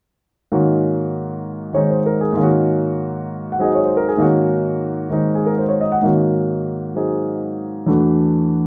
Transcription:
0.52 G#2 D#3 A#3 C#4 F#4
1.73 D#3 G#3 C4 D#4 C#5
1.91 C5
2.06 A#4
2.21 G#4
2.32 G#2 D#3
2.37 A#3 C#4
2.43 F#4
3.52 F#5
3.58 F#3 C4 D#4 G#4
3.64 D#5
3.75 C#5
3.85 C5
3.97 A#4
4.08 G#4
4.17 G#2 D#3 A#3 C#4
4.22 F#4
5.10 D#3 G#3 C4 D#4
5.35 G#4
5.46 A#4
5.58 C5
5.69 C#5
5.81 D#5
5.92 F#5
6.02 G#2 D#3 A#3 C#4
6.06 F#4
6.94 F#3 C4 D#4 G#4
7.87 E2 E3 A3 D4 F#4

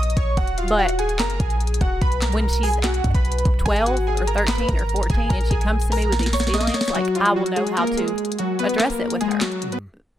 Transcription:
Already playing: A#1 D#5 D#6
0.03 closed hi-hat
0.10 closed hi-hat
0.17 A#1 C#5 C#6, kick, closed hi-hat
0.37 D#1 F#4 F#5, kick, closed hi-hat
0.47 closed hi-hat
0.58 F4 F5, closed hi-hat
0.68 closed hi-hat
0.79 F#4 F#5
0.89 closed hi-hat
0.99 G#4 G#5, closed hi-hat
1.09 closed hi-hat
1.19 F#1 A#4 A#5, snare, clap, closed hi-hat
1.30 closed hi-hat
1.40 A#1 G#4 G#5, kick, closed hi-hat
1.50 closed hi-hat
1.60 closed hi-hat
1.67 closed hi-hat
1.74 closed hi-hat
1.81 D#1 F#4 F#5, kick, closed hi-hat
2.01 B1 B4 B5, kick, closed hi-hat
2.12 closed hi-hat
2.22 A#4 A#5, snare, clap, closed hi-hat
2.32 closed hi-hat
2.53 closed hi-hat
2.63 G#4 G#5, open hi-hat
2.73 closed hi-hat
2.83 F#4 F#5, snare, clap, closed hi-hat
2.94 closed hi-hat
3.04 F#2, kick, closed hi-hat
3.14 B1 B4 B5, kick, closed hi-hat
3.25 closed hi-hat
3.32 closed hi-hat
3.38 closed hi-hat
3.45 B1, kick, closed hi-hat
3.66 G#1 G#4 G#5, kick, closed hi-hat
3.76 closed hi-hat
3.86 F#4 F#5, closed hi-hat
3.97 closed hi-hat
4.07 G#4 G#5
4.17 closed hi-hat
4.27 A#4 A#5, closed hi-hat
4.38 closed hi-hat
4.48 B4 B5, snare, clap, closed hi-hat
4.58 closed hi-hat
4.69 G#1 A#4 A#5, kick, closed hi-hat
4.79 closed hi-hat
4.89 closed hi-hat
4.96 closed hi-hat
5.03 closed hi-hat
5.10 G#1 G#4 G#5, kick, closed hi-hat
5.30 A#1 A#4 A#5, kick, closed hi-hat
5.41 closed hi-hat
5.50 A#1 G#4 G#5, kick, closed hi-hat
5.61 closed hi-hat
5.82 closed hi-hat
5.92 A#4 A#5, closed hi-hat, open hi-hat
6.02 closed hi-hat
6.12 snare, closed hi-hat
6.19 snare, closed hi-hat
6.26 snare
6.33 C#5 C#6, snare, closed hi-hat
6.40 snare, closed hi-hat
6.47 snare
6.54 D#5 D#6, snare, closed hi-hat
6.61 snare, closed hi-hat
6.67 snare, closed hi-hat
6.74 C#5 C#6, snare, closed hi-hat
6.81 snare
6.88 snare
6.95 F#3 F#4, closed hi-hat
7.05 closed hi-hat
7.15 F3 F4, closed hi-hat
7.25 closed hi-hat
7.36 F#3 F#4
7.46 closed hi-hat
7.56 G#3 G#4, closed hi-hat
7.67 closed hi-hat
7.77 A#3 A#4, closed hi-hat
7.87 closed hi-hat
7.97 G#3 G#4, closed hi-hat
8.08 closed hi-hat
8.18 closed hi-hat
8.25 closed hi-hat
8.32 closed hi-hat
8.39 F#3 F#4, closed hi-hat
8.59 B3 B4, closed hi-hat
8.69 closed hi-hat
8.79 A#3 A#4, snare, clap, closed hi-hat
8.90 closed hi-hat
9.10 closed hi-hat
9.21 G#3 G#4, closed hi-hat
9.31 closed hi-hat
9.41 F#3 F#4, snare, clap, closed hi-hat
9.52 closed hi-hat
9.62 closed hi-hat
9.72 B3 B4, closed hi-hat

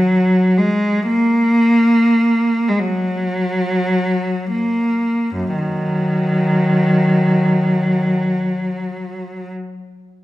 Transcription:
Already playing: F#3
0.57 G#3
1.07 A#3
2.68 G#3
2.79 F#3
4.50 A#3
5.34 F#2
5.58 D#3 F#3

